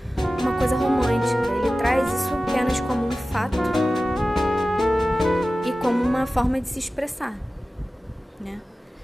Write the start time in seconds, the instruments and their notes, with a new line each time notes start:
0.17 upright bass D#2, nylon-string guitar D#3 A#3 C#4 F#4, kick, snare
0.23 flugelhorn F4
0.38 upright bass D#2, cross-stick, snare
0.43 flugelhorn F#4
0.59 tine electric piano F#5, snare
0.80 nylon-string guitar A#3 C#4 F#4, kick, snare
0.85 flugelhorn G#4
1.00 upright bass A#1, nylon-string guitar A#2, kick, cross-stick, snare
1.07 flugelhorn A#4
1.21 nylon-string guitar B3 F4 A#4, snare
1.43 upright bass C#2, snare
1.48 flugelhorn B4
1.63 upright bass F2, nylon-string guitar A#3 C#4, kick, snare
1.69 flugelhorn G#4
1.85 upright bass F#2, nylon-string guitar F#3, kick, cross-stick, snare
1.90 flugelhorn F4
2.06 upright bass F#2, flugelhorn F#4, snare
2.27 snare
2.47 nylon-string guitar A#3 C#4, kick, cross-stick, snare
2.67 upright bass C#2, nylon-string guitar C#3, kick, snare
2.89 nylon-string guitar A#3 C#4, snare
3.10 cross-stick, snare
3.31 upright bass G2, kick, snare
3.52 upright bass G#2, nylon-string guitar G#2 F#3 B3 D#4, kick, snare
3.57 flugelhorn F4
3.73 upright bass G#2, nylon-string guitar F#3 B3 D#4, cross-stick, snare
3.77 flugelhorn F#4
3.95 snare
4.15 flugelhorn G#4, kick, snare
4.36 upright bass F#2, nylon-string guitar F#3 C#4 D#4 A#4, kick, cross-stick, snare
4.57 snare
4.78 upright bass C2, nylon-string guitar A#3 E4 A4, flugelhorn A4, snare
4.99 upright bass E2, kick, snare
5.19 upright bass F2, nylon-string guitar F3 C#4 D#4 A4, kick, cross-stick, snare
5.24 flugelhorn B4
5.40 upright bass F2, flugelhorn A4, snare
5.62 snare
5.82 nylon-string guitar C#4 F#4 A#4, flugelhorn B4, kick, cross-stick, snare
6.03 upright bass D#2, nylon-string guitar D#3, flugelhorn C#5, kick, snare
6.24 snare
6.44 nylon-string guitar C#4 F#4 A#4, cross-stick, snare
6.66 upright bass D#2, kick, snare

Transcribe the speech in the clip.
uma coisa romântica, ele traz isso apenas como um fato e como uma forma de se expressar, né?